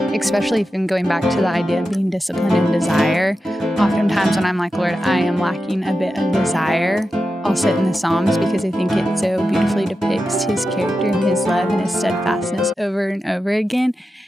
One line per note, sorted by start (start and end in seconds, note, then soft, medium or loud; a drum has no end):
0.08 0.24 C4 soft
0.08 0.24 D4 medium
0.08 0.24 G4 medium
0.24 0.40 G3 soft
0.24 0.40 C4 medium
0.24 0.40 D4 medium
0.24 0.39 G4 medium
0.40 0.56 C4 soft
0.40 0.55 D4 soft
0.40 0.56 G4 medium
0.56 muted nylon-string guitar stroke medium
1.04 1.21 C4 soft
1.04 1.21 D4 medium
1.04 1.20 G4 medium
1.21 1.37 F2 medium
1.21 1.37 C3 medium
1.21 1.37 F3 medium
1.21 1.37 A3 medium
1.21 1.37 C4 medium
1.21 1.36 F4 medium
1.37 1.52 F3 soft
1.37 1.53 A3 soft
1.37 1.53 C4 soft
1.37 1.53 F4 medium
1.53 1.69 F3 soft
1.53 1.69 A3 medium
1.53 1.68 C4 soft
1.53 1.67 F4 medium
1.69 1.84 F3 soft
1.69 1.85 A3 soft
1.69 1.85 C4 medium
1.69 1.84 F4 medium
1.85 muted nylon-string guitar stroke medium
2.33 2.50 F3 soft
2.33 2.49 A3 medium
2.33 2.49 C4 medium
2.33 2.49 F4 medium
2.49 2.65 A2 medium
2.49 2.65 E3 medium
2.49 2.65 A3 medium
2.49 2.66 C4 medium
2.49 2.64 E4 medium
2.65 2.82 A3 soft
2.65 2.81 C4 medium
2.65 2.80 E4 medium
2.81 2.87 E3 medium
2.81 2.85 A3 soft
2.81 2.85 C4 soft
2.81 2.84 E4 medium
2.81 2.88 E4 medium
2.89 2.92 E3 medium
2.89 2.93 A3 medium
2.89 2.93 C4 medium
2.89 2.93 E4 medium
2.93 2.97 E3 medium
2.93 2.97 A3 medium
2.93 2.97 C4 medium
2.93 2.97 E4 medium
2.98 3.13 A2 medium
2.98 3.13 E3 medium
2.98 3.13 A3 medium
2.98 3.14 C4 medium
2.98 3.14 E4 loud
3.14 muted nylon-string guitar stroke medium
3.45 3.60 A3 soft
3.45 3.60 C4 soft
3.45 3.61 E4 medium
3.60 3.76 E3 medium
3.60 3.77 A3 medium
3.60 3.77 C4 medium
3.60 3.77 E4 medium
3.76 3.92 E2 medium
3.76 3.93 B2 medium
3.76 3.92 E3 medium
3.76 3.92 G#3 medium
3.76 3.91 B3 medium
3.76 3.90 E4 medium
3.92 4.09 E3 soft
3.92 4.09 G#3 medium
3.92 4.08 B3 medium
3.92 4.07 E4 medium
4.09 4.14 E3 soft
4.09 4.14 G#3 soft
4.09 4.15 B3 soft
4.09 4.15 E4 soft
4.15 4.18 B2 soft
4.15 4.19 E3 medium
4.15 4.19 G#3 medium
4.15 4.19 B3 medium
4.15 4.20 E4 medium
4.20 4.23 B2 medium
4.20 4.23 E3 medium
4.20 4.24 G#3 medium
4.20 4.24 B3 medium
4.20 4.24 E4 medium
4.24 4.39 E2 medium
4.24 4.40 B2 medium
4.24 4.40 E3 medium
4.24 4.40 G#3 medium
4.24 4.40 B3 medium
4.24 4.40 E4 medium
4.41 muted nylon-string guitar stroke medium
4.73 4.88 E3 soft
4.73 4.88 G#3 soft
4.73 4.89 B3 soft
4.73 4.89 E4 medium
4.89 5.05 E3 medium
4.89 5.05 G#3 medium
4.89 5.06 B3 medium
4.89 5.06 E4 medium
5.05 5.21 C3 medium
5.05 5.21 G3 medium
5.05 5.21 C4 medium
5.05 5.21 D4 medium
5.05 5.20 G4 medium
5.21 5.36 C4 soft
5.21 5.36 D4 medium
5.21 5.37 G4 medium
5.36 5.69 G3 medium
5.36 5.69 C4 medium
5.36 5.69 D4 medium
5.36 5.69 G4 medium
5.70 muted nylon-string guitar stroke medium
5.85 6.18 C4 soft
5.85 6.17 D4 soft
5.85 6.16 G4 soft
6.17 6.33 C4 soft
6.17 6.34 D4 medium
6.17 6.33 G4 medium
6.33 6.49 F2 medium
6.33 6.49 C3 medium
6.33 6.49 F3 medium
6.33 6.49 A3 medium
6.33 6.49 C4 medium
6.33 6.48 F4 medium
6.49 6.64 F3 soft
6.49 6.65 A3 soft
6.49 6.65 C4 soft
6.49 6.65 F4 medium
6.65 6.96 F3 medium
6.65 6.96 A3 medium
6.65 6.97 C4 medium
6.65 6.96 F4 medium
6.97 muted nylon-string guitar stroke medium
7.13 7.45 F3 soft
7.13 7.45 A3 soft
7.13 7.44 C4 soft
7.13 7.44 F4 medium
7.45 7.62 F3 soft
7.45 7.61 A3 medium
7.45 7.61 C4 medium
7.45 7.61 F4 medium
7.61 7.77 A2 medium
7.61 7.78 E3 medium
7.61 7.78 A3 medium
7.61 7.77 C4 medium
7.61 7.76 E4 medium
7.77 7.93 A3 soft
7.77 7.93 C4 medium
7.77 7.93 E4 soft
7.94 muted nylon-string guitar stroke medium
8.10 8.25 A3 soft
8.10 8.26 C4 soft
8.10 8.25 E4 medium
8.26 8.41 A2 medium
8.26 8.42 E3 medium
8.26 8.42 A3 medium
8.26 8.42 C4 medium
8.26 8.41 E4 loud
8.42 8.57 A3 soft
8.42 8.57 C4 medium
8.42 8.57 E4 medium
8.58 muted nylon-string guitar stroke medium
8.73 8.89 A3 soft
8.73 8.89 C4 medium
8.73 8.89 E4 medium
8.89 9.05 E2 medium
8.89 9.05 B2 medium
8.89 9.05 E3 medium
8.89 9.05 G#3 medium
8.89 9.05 B3 medium
8.89 9.04 E4 medium
9.06 9.21 E3 soft
9.06 9.21 G#3 soft
9.06 9.22 B3 medium
9.06 9.21 E4 medium
9.22 muted nylon-string guitar stroke medium
9.38 9.53 E3 soft
9.38 9.53 G#3 soft
9.38 9.54 B3 soft
9.38 9.53 E4 medium
9.54 9.69 E2 medium
9.54 9.69 B2 medium
9.54 9.70 E3 medium
9.54 9.70 G#3 medium
9.54 9.69 B3 medium
9.54 9.68 E4 medium
9.70 9.85 E3 soft
9.70 9.86 G#3 soft
9.70 9.86 B3 medium
9.70 9.85 E4 medium
9.86 muted nylon-string guitar stroke medium
10.01 10.18 E3 soft
10.01 10.18 G#3 medium
10.01 10.17 B3 medium
10.01 10.17 E4 medium
10.01 10.18 G#4 medium
10.17 10.33 C3 medium
10.17 11.44 C3 medium
10.17 10.33 G3 medium
10.17 10.33 C4 medium
10.17 10.32 D4 medium
10.17 10.48 G4 medium
10.17 10.32 G4 medium
10.26 10.82 F4 medium
10.33 10.49 C4 soft
10.33 10.49 D4 soft
10.33 10.49 G4 soft
10.49 10.81 G4 medium
10.49 muted nylon-string guitar stroke soft
10.57 11.12 B4 medium
10.66 11.46 C4 medium
10.66 10.81 C4 soft
10.66 10.81 D4 soft
10.66 10.81 G4 soft
10.81 10.97 C3 medium
10.81 10.98 G3 medium
10.81 10.98 C4 medium
10.81 10.98 D4 medium
10.81 10.97 G4 medium
10.81 10.88 A4 medium
10.89 11.45 G4 medium
10.98 11.13 C4 soft
10.98 11.14 D4 soft
10.98 11.30 D4 soft
10.98 11.13 G4 soft
11.13 11.44 G3 medium
11.13 11.21 C5 medium
11.13 muted nylon-string guitar stroke medium
11.21 11.46 B4 medium
11.30 11.46 C4 soft
11.30 11.46 D4 soft
11.30 11.45 D4 soft
11.30 11.45 G4 soft
11.45 11.61 F2 medium
11.45 11.62 C3 medium
11.45 12.41 F3 medium
11.45 11.62 F3 medium
11.45 11.78 A3 soft
11.45 11.62 A3 medium
11.45 11.61 C4 medium
11.45 11.61 F4 medium
11.45 11.69 A4 medium
11.62 11.77 F3 soft
11.62 11.77 A3 soft
11.62 11.77 C4 soft
11.62 11.77 F4 soft
11.70 11.85 G#4 medium
11.78 11.93 A3 soft
11.78 muted nylon-string guitar stroke soft
11.85 12.08 F4 medium
11.94 12.09 F3 soft
11.94 12.25 A3 medium
11.94 12.10 A3 soft
11.94 12.10 C4 soft
11.94 12.10 F4 soft
12.10 12.26 F2 medium
12.10 12.26 C3 medium
12.10 12.26 F3 medium
12.10 12.26 A3 medium
12.10 12.25 C4 medium
12.10 12.74 F4 medium
12.10 12.25 F4 medium
12.26 12.42 F3 soft
12.26 12.42 A3 soft
12.26 12.42 C4 soft
12.26 12.41 F4 soft
12.42 12.57 F3 medium
12.42 muted nylon-string guitar stroke medium
12.57 12.73 F3 soft
12.57 12.74 G#3 medium
12.57 12.73 A3 soft
12.57 12.74 C4 soft
12.57 12.73 F4 soft
12.57 12.73 C5 medium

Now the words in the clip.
especially if I'm going back to the idea of being disciplined in desire. Oftentimes, when I'm like, Lord, I am lacking a bit of desire, I'll sit in the Psalms because I think it so beautifully depicts his character and his love and his steadfastness over and over again.